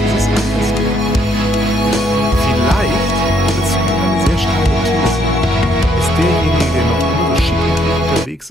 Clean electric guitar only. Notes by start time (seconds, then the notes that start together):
Already playing: G#2 B3 E4 G#4
0.16 B3
0.36 G#3
0.55 E4
0.75 G#3
0.95 B3
1.15 G#2 E4
1.34 B3
1.53 E4
1.73 B3
1.92 G#3
2.11 E4
2.31 G#3
2.50 B3
2.69 F#2 E4
2.89 A#3
3.09 E4
3.28 A#3
3.48 E3
3.66 E4
3.87 E3
4.06 A#3
4.25 F#2 E4
4.44 A#3
4.65 E4
4.84 A#3
5.04 E3
5.23 E4
5.43 E3
5.63 A#3
5.82 E3 B4
6.02 G#4
6.21 B4
6.40 G#4
6.60 C#4
6.80 B4
6.98 C#4
7.18 G#4
7.38 E3 B4
7.58 G#4
7.77 B4
7.96 G#4
8.16 C#4